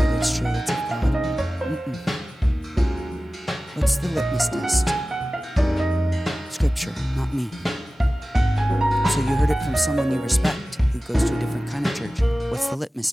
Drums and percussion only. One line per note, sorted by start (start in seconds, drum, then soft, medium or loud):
0.18 snare soft
0.18 shaker medium
0.33 high conga medium
0.33 shaker soft
0.54 ride medium
0.54 shaker soft
0.68 snare loud
0.68 hi-hat pedal medium
0.68 ride medium
0.68 shaker medium
0.88 snare soft
0.88 shaker soft
1.02 kick medium
1.02 low conga medium
1.02 shaker soft
1.23 ride medium
1.23 high conga medium
1.23 shaker soft
1.37 ride medium
1.37 shaker medium
1.57 shaker soft
1.73 shaker medium
1.93 ride soft
1.93 high conga medium
1.93 shaker soft
2.07 snare loud
2.07 hi-hat pedal soft
2.07 ride medium
2.07 shaker medium
2.28 shaker soft
2.42 kick medium
2.42 low conga medium
2.42 shaker soft
2.62 ride medium
2.62 shaker soft
2.77 kick loud
2.77 ride medium
2.77 shaker medium
2.97 shaker soft
3.11 high conga medium
3.11 shaker medium
3.33 ride medium
3.33 shaker soft
3.47 snare loud
3.47 hi-hat pedal medium
3.47 ride medium
3.47 shaker medium
3.67 snare soft
3.67 shaker medium
3.81 kick loud
3.81 low conga medium
3.81 shaker soft
4.02 ride medium
4.02 high conga medium
4.02 shaker soft
4.17 ride medium
4.17 shaker medium
4.37 shaker soft
4.52 shaker medium
4.72 kick medium
4.72 ride medium
4.72 high conga medium
4.72 shaker soft
4.87 snare loud
4.87 hi-hat pedal soft
4.87 ride medium
4.87 shaker medium
5.07 shaker soft
5.21 low conga medium
5.21 shaker soft
5.41 ride medium
5.41 shaker soft
5.56 kick loud
5.56 ride medium
5.56 shaker medium
5.76 snare soft
5.76 shaker medium
5.91 high conga medium
5.91 shaker medium
6.12 ride medium
6.12 shaker soft
6.26 snare loud
6.26 hi-hat pedal soft
6.26 ride medium
6.26 shaker medium
6.46 shaker medium
6.60 kick medium
6.60 low conga medium
6.60 shaker soft
6.81 ride medium
6.81 high conga medium
6.81 shaker soft
6.96 ride medium
6.96 shaker medium
7.16 shaker soft
7.32 shaker medium
7.52 ride medium
7.52 high conga medium
7.52 shaker soft
7.65 snare loud
7.65 hi-hat pedal soft
7.65 ride medium
7.65 shaker medium
7.87 shaker soft
8.00 kick loud
8.00 low conga medium
8.00 shaker soft
8.21 ride medium
8.21 shaker soft
8.35 kick loud
8.35 ride medium
8.35 shaker medium
8.55 snare soft
8.55 shaker medium
8.70 high conga medium
8.70 shaker medium
8.91 ride medium
8.91 shaker soft
9.04 snare loud
9.04 hi-hat pedal soft
9.04 ride medium
9.04 shaker medium
9.25 shaker medium
9.39 kick loud
9.39 low conga medium
9.39 shaker soft
9.60 ride medium
9.60 high conga medium
9.60 shaker soft
9.75 ride medium
9.75 shaker medium
9.96 shaker soft
10.11 shaker medium
10.30 kick medium
10.30 ride medium
10.30 high conga medium
10.30 shaker medium
10.44 snare loud
10.44 hi-hat pedal medium
10.44 ride medium
10.44 shaker medium
10.66 shaker soft
10.79 kick loud
10.79 low conga medium
10.79 shaker soft
11.01 ride medium
11.01 shaker soft
11.15 kick loud
11.15 ride medium
11.15 shaker medium
11.35 shaker soft
11.49 high conga soft
11.49 shaker soft
11.70 ride medium
11.70 shaker soft
11.84 snare loud
11.84 hi-hat pedal soft
11.84 ride medium
11.84 shaker medium
12.05 high conga medium
12.05 shaker medium
12.18 kick medium
12.18 low conga medium
12.18 shaker soft
12.39 ride soft
12.39 shaker soft
12.54 ride medium
12.54 shaker medium